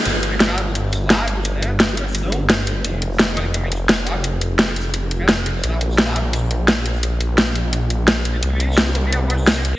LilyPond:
<<
  \new Staff \with { instrumentName = "Detuned saw bass" } { \clef bass \time 4/4 \key g \minor \tempo 4 = 172 g,,1~ | g,,1 | f,,1~ | f,,1 |
bes,,1~ | bes,,1 | c,1 | }
  \new DrumStaff \with { instrumentName = "Drums" } \drummode { \time 4/4 hh8 hh8 <hh sn>8 hh8 hh8 hh8 <hh sn>8 hh8 | hh8 hh8 <hh sn>8 hh8 hh8 hh8 <hh sn>8 hh8 | hh8 hh8 <hh sn>8 hh8 hh8 hh8 <hh sn>8 hh8 | hh8 hh8 <hh sn>8 hh8 hh8 hh8 <hh sn>8 hh8 |
hh8 hh8 <hh sn>8 hh8 hh8 hh8 <hh sn>8 hh8 | hh8 hh8 <hh sn>8 hh8 hh8 hh8 <hh sn>8 hh8 | hh8 hh8 <hh sn>8 hh8 hh8 hh8 <hh sn>8 hh8 | }
>>